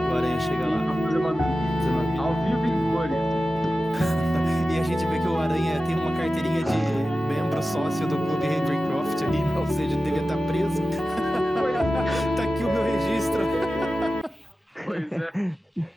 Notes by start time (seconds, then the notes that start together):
Already playing: D2 E3 A3 E4 F#4 A4 D5 E5
0.10 E4
0.74 A3
0.96 E4
1.17 F#4
1.37 C#2 E3 A3 E4 A4 F#5
1.59 A3
1.82 E4
2.04 A4
2.23 E3 A4 E5
2.46 A3
2.68 E4
2.91 A4
3.11 E3 A4 C#5
3.33 A3
3.55 E4
3.78 A4
3.99 E2 E3 F#3 F#4 C#5 E5
4.22 B3
4.43 E4
4.67 F#4
4.89 E3 A4 B4
5.12 B3
5.34 E4 G#4
5.56 F#4
5.79 F#4
6.01 B3
6.23 E4
6.44 F#4
6.66 A2 E3 A3 C#4 E4 C#5 F#5
6.90 C#4
7.11 E4 F#4
7.34 C#5
7.52 G#3 E5
7.77 C#4
7.98 F#3 E4
8.20 A4
8.40 E3 C#5
8.62 C#4
8.84 G#3 E4
9.05 A4
9.26 D2 F#3 E4 D5
9.48 E4
9.68 D4 F#4
9.89 A4
10.11 A4
10.15 E3
10.32 E4
10.53 F#4
10.74 A4
10.98 D3 F#4
11.16 E4
11.38 F#4
11.60 A4
11.80 C#2 A3 E4 C#5 E5
12.03 C#4
12.23 E4
12.44 A4
12.65 A3 E4 C#5
12.88 C#4
13.09 E4
13.31 A4
13.53 B4
13.75 C#4
13.99 E4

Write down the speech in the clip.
E o Aranha chega Sim, lá. pra fazer uma fazendo a vida ao vivo em cores. E a gente vê que o Aranha tem uma carteirinha de membro sócio do clube Ravencroft ali, né? ou seja, ele devia estar preso. Pois, tá aqui o meu registro. pois é.